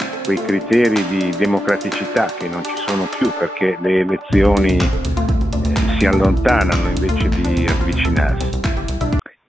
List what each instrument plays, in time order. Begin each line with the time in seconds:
Already playing: synth drone D3 A3, riser
0.01 analog synth lead C4, synth arpeggio sound F4, kick, clap, closed hi-hat
0.13 synth arpeggio sound A4, closed hi-hat
0.25 closed hi-hat, mid tom
0.37 analog synth lead A3, synth arpeggio sound F4, closed hi-hat
0.49 synth arpeggio sound D4, analog synth lead D4, kick, closed hi-hat
0.61 closed hi-hat, mid tom
0.73 synth arpeggio sound D4, closed hi-hat
0.85 closed hi-hat
0.97 analog synth lead D4, synth arpeggio sound D4, kick, clap, closed hi-hat, mid tom
1.09 closed hi-hat
1.21 synth arpeggio sound D4, closed hi-hat
1.33 closed hi-hat, mid tom
1.45 analog synth lead D4, synth arpeggio sound D4, kick, closed hi-hat
1.57 closed hi-hat
1.69 synth arpeggio sound D4, closed hi-hat, mid tom
1.81 closed hi-hat
1.93 analog synth lead D4, synth arpeggio sound D4, kick, clap, closed hi-hat
2.05 closed hi-hat, mid tom
2.17 synth arpeggio sound D4, closed hi-hat
2.29 closed hi-hat
2.41 synth arpeggio sound D4, analog synth lead D4, kick, closed hi-hat, mid tom
2.53 closed hi-hat
2.65 analog synth lead D4, synth arpeggio sound D4, closed hi-hat
2.77 closed hi-hat, mid tom
2.89 synth arpeggio sound D4, analog synth lead D4, kick, clap, closed hi-hat
3.01 closed hi-hat
3.13 synth arpeggio sound D4, analog synth lead D4, closed hi-hat, mid tom
3.25 closed hi-hat
3.37 synth arpeggio sound D4
3.61 synth arpeggio sound D4
3.85 synth arpeggio sound D4, high tom
3.97 high tom
4.09 synth arpeggio sound D4, mid tom
4.21 mid tom
4.33 analog synth lead D4, synth arpeggio sound D4, kick, closed hi-hat, mid tom, impact
4.45 analog synth bass D2, closed hi-hat
4.57 analog synth bass D2, synth arpeggio sound D4, closed hi-hat
4.69 analog synth bass D2, closed hi-hat, mid tom
4.81 analog synth lead C4, synth arpeggio sound F4, kick, clap, closed hi-hat
4.93 analog synth bass D1, synth arpeggio sound A4, closed hi-hat
5.05 analog synth bass D2, closed hi-hat, mid tom
5.17 analog synth bass D2, analog synth lead A3, synth arpeggio sound F4, closed hi-hat
5.29 synth arpeggio sound E4, kick, closed hi-hat
5.41 analog synth bass D2, closed hi-hat, mid tom
5.53 analog synth bass D2, analog synth lead A3, synth arpeggio sound D4, closed hi-hat
5.65 analog synth bass D2, closed hi-hat
5.77 synth arpeggio sound E4, kick, clap, closed hi-hat, mid tom
5.89 analog synth bass D2, synth arpeggio sound F4, closed hi-hat
6.01 analog synth bass D2, closed hi-hat
6.13 analog synth bass D2, synth arpeggio sound A4, closed hi-hat, mid tom
6.25 synth arpeggio sound D4, analog synth lead E4, kick, closed hi-hat
6.37 analog synth bass D2, closed hi-hat
6.49 analog synth bass D2, synth arpeggio sound D4, closed hi-hat, mid tom
6.61 analog synth bass D2, closed hi-hat
6.73 analog synth lead D4, synth arpeggio sound F4, kick, clap, closed hi-hat
6.85 analog synth bass D1, synth arpeggio sound A4, closed hi-hat, mid tom
6.97 analog synth bass D2, closed hi-hat
7.09 analog synth bass D2, analog synth lead A3, synth arpeggio sound F4, closed hi-hat
7.20 synth arpeggio sound E4, kick, closed hi-hat, mid tom
7.33 analog synth bass D2, clap, closed hi-hat
7.44 analog synth bass D2, analog synth lead C4, synth arpeggio sound D4, closed hi-hat
7.57 analog synth bass D2, closed hi-hat, mid tom
7.69 synth arpeggio sound E4, kick, clap, closed hi-hat
7.81 analog synth bass D2, synth arpeggio sound F4, closed hi-hat
7.92 analog synth bass D2, closed hi-hat, mid tom
8.05 analog synth bass D2, synth arpeggio sound A4, closed hi-hat
8.16 synth arpeggio sound C4, analog synth lead G4, kick, closed hi-hat
8.29 analog synth bass C2, closed hi-hat, mid tom
8.41 analog synth bass C2, synth arpeggio sound C4, closed hi-hat
8.53 analog synth bass C2, closed hi-hat
8.64 synth arpeggio sound E4, analog synth lead E4, kick, clap, closed hi-hat, mid tom
8.77 analog synth bass G1, synth arpeggio sound G4, closed hi-hat
8.88 analog synth bass C2, closed hi-hat
9.01 analog synth bass C2, analog synth lead D4, synth arpeggio sound E4, closed hi-hat, mid tom
9.12 synth arpeggio sound D4, kick, closed hi-hat